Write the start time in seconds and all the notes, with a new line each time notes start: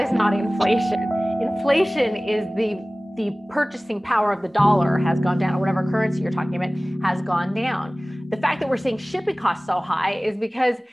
Already playing: D5 E5 G5
0.11 G3 A#3 E4
0.61 F#5
1.11 E5
4.59 D3 F#3 A3
4.63 B3 F#4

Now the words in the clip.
is not inflation. Inflation is the the purchasing power of the dollar has gone down, or whatever currency you're talking about has gone down. The fact that we're seeing shipping costs so high is because